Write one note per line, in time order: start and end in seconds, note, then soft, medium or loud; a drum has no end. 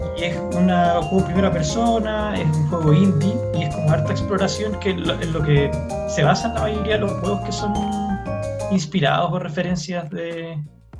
0.00 0.16 E2 medium
0.00 0.28 G3 medium
0.00 0.29 G4 medium
0.00 0.29 A#4 medium
0.00 0.31 C5 medium
0.00 high conga soft
0.00 maracas soft
0.17 0.96 F2 medium
0.17 0.33 D5 medium
0.17 high conga soft
0.17 maracas medium
0.34 0.48 F3 medium
0.34 0.48 F4 medium
0.34 0.50 C5 medium
0.34 0.48 F5 medium
0.34 high conga medium
0.34 maracas soft
0.51 0.78 F3 medium
0.51 0.79 F4 medium
0.51 0.86 D#5 medium
0.51 0.79 F5 medium
0.51 high conga soft
0.51 maracas medium
0.68 high conga soft
0.68 maracas soft
0.85 1.12 G#3 medium
0.85 1.12 G#4 medium
0.85 0.92 G5 loud
0.85 1.13 G#5 medium
0.85 high conga loud
0.85 maracas soft
1.01 1.48 F2 medium
1.01 1.33 F5 loud
1.01 high conga soft
1.01 maracas medium
1.18 1.32 F4 medium
1.18 1.32 F5 medium
1.18 1.32 F6 medium
1.18 high conga soft
1.18 low conga medium
1.18 maracas medium
1.35 1.63 C4 medium
1.35 1.63 C5 medium
1.35 1.67 D#5 medium
1.35 1.63 C6 medium
1.35 high conga soft
1.35 low conga medium
1.35 maracas soft
1.52 2.30 C#2 medium
1.52 high conga medium
1.52 maracas soft
1.69 1.97 G#3 medium
1.69 1.97 G#4 medium
1.69 2.00 C#5 medium
1.69 1.97 G#5 medium
1.69 high conga medium
1.69 maracas medium
1.86 high conga soft
1.86 maracas medium
2.02 2.16 E3 medium
2.02 2.17 E4 medium
2.02 2.17 E5 medium
2.02 high conga soft
2.02 maracas soft
2.19 2.33 B3 medium
2.19 2.33 B4 medium
2.19 2.33 B5 medium
2.19 high conga medium
2.19 maracas soft
2.36 2.67 F#2 medium
2.36 2.64 A#3 medium
2.36 2.64 A#4 medium
2.36 2.64 A#5 medium
2.36 high conga loud
2.36 maracas medium
2.53 high conga soft
2.53 maracas medium
2.69 2.85 F#2 medium
2.69 2.83 E4 medium
2.69 2.84 E5 medium
2.69 2.84 E6 medium
2.69 high conga soft
2.69 maracas soft
2.86 3.65 G#2 medium
2.86 3.14 C#4 medium
2.86 3.04 A#4 medium
2.86 3.15 C#5 medium
2.86 3.15 C#6 medium
2.86 high conga medium
2.86 maracas soft
3.04 3.12 G#4 medium
3.04 maracas medium
3.20 3.48 F3 medium
3.20 3.48 F4 medium
3.20 3.52 C5 loud
3.20 3.48 F5 medium
3.20 high conga soft
3.20 maracas loud
3.37 high conga soft
3.37 maracas soft
3.54 3.82 G#3 medium
3.54 3.82 G#4 medium
3.54 3.72 F5 loud
3.54 3.82 G#5 medium
3.54 high conga loud
3.54 maracas soft
3.70 4.18 G#2 loud
3.70 4.03 D#5 loud
3.70 high conga soft
3.70 maracas medium
3.87 4.01 F4 medium
3.87 4.01 F5 medium
3.87 4.02 F6 medium
3.87 high conga soft
3.87 low conga medium
3.87 maracas medium
4.04 4.32 C4 medium
4.04 4.32 C5 medium
4.04 4.30 D5 medium
4.04 4.33 C6 medium
4.04 high conga soft
4.04 maracas soft
4.21 5.00 F2 medium
4.21 high conga medium
4.21 maracas soft
4.32 4.39 A#4 medium
4.38 4.66 G#3 medium
4.38 4.66 G#4 medium
4.38 4.70 C5 medium
4.38 4.66 G#5 medium
4.38 high conga medium
4.38 maracas medium
4.55 high conga soft
4.55 maracas medium
4.72 4.86 F3 medium
4.72 4.86 F4 medium
4.72 4.86 F5 medium
4.72 high conga soft
4.72 maracas soft
4.88 5.03 C4 medium
4.88 5.03 C5 medium
4.88 5.03 C6 medium
4.88 high conga medium
4.88 maracas soft
5.05 5.37 A#1 medium
5.05 5.33 G#3 medium
5.05 5.34 G#4 medium
5.05 5.34 G#5 medium
5.05 high conga loud
5.05 maracas medium
5.22 high conga soft
5.22 maracas medium
5.39 5.55 D2 medium
5.39 5.53 F4 medium
5.39 5.53 F5 medium
5.39 5.53 F6 medium
5.39 high conga medium
5.39 maracas soft
5.56 6.34 D#2 medium
5.56 5.84 A#3 medium
5.56 5.84 A#4 medium
5.56 5.72 D#5 medium
5.56 5.84 A#5 medium
5.56 high conga medium
5.56 maracas soft
5.73 5.88 D5 medium
5.73 low conga medium
5.73 maracas medium
5.89 6.17 G3 medium
5.89 6.18 G4 medium
5.89 6.21 D#5 loud
5.89 6.18 G5 medium
5.89 high conga soft
5.89 maracas medium
6.07 high conga soft
6.07 maracas soft
6.23 6.51 A#3 medium
6.23 6.51 A#4 medium
6.23 6.39 G5 medium
6.23 6.51 A#5 medium
6.23 high conga loud
6.23 maracas soft
6.40 6.87 D#2 medium
6.40 6.71 F5 medium
6.40 high conga soft
6.40 maracas medium
6.57 6.71 G4 medium
6.57 6.71 G5 medium
6.57 6.72 G6 medium
6.57 high conga soft
6.57 low conga medium
6.57 maracas medium
6.74 7.02 D4 medium
6.74 7.02 D5 medium
6.74 7.02 D6 medium
6.74 high conga soft
6.74 maracas soft
6.90 7.69 A#1 medium
6.90 7.06 D#5 medium
6.90 high conga medium
6.90 maracas soft
7.07 7.36 C#4 medium
7.07 7.36 C#5 medium
7.07 7.23 D5 medium
7.07 7.36 C#6 medium
7.07 high conga medium
7.07 maracas medium
7.24 7.56 F5 loud
7.24 high conga soft
7.24 maracas loud
7.41 7.55 G#3 medium
7.41 7.56 G#4 medium
7.41 7.56 G#5 medium
7.41 high conga soft
7.41 maracas soft
7.58 7.72 F4 medium
7.58 7.72 F5 medium
7.58 7.74 G#5 loud
7.58 7.73 F6 medium
7.58 high conga medium
7.58 maracas soft
7.75 8.06 D#2 medium
7.75 8.03 A#3 medium
7.75 8.03 A#4 medium
7.75 8.07 G5 loud
7.75 8.03 A#5 medium
7.75 high conga loud
7.75 maracas medium
7.92 high conga soft
7.92 maracas loud
8.09 8.24 A#1 medium
8.09 8.23 G4 medium
8.09 8.23 G5 medium
8.09 8.23 G6 medium
8.09 high conga soft
8.09 maracas soft
8.25 8.76 G#1 medium
8.25 8.54 C#4 medium
8.25 8.54 C#5 medium
8.25 8.43 D#5 medium
8.25 8.54 C#6 medium
8.25 high conga medium
8.25 maracas soft
8.43 8.60 C#5 medium
8.43 maracas medium
8.59 8.76 G#3 medium
8.59 8.76 G#4 medium
8.59 8.76 D#5 loud
8.59 8.76 G#5 medium
8.59 high conga soft
8.59 maracas medium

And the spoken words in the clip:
Y es un juego en primera persona, es un juego indie y es como harta exploración que es lo, que se basa en la mayoría de los juegos que son inspirados o referencias de,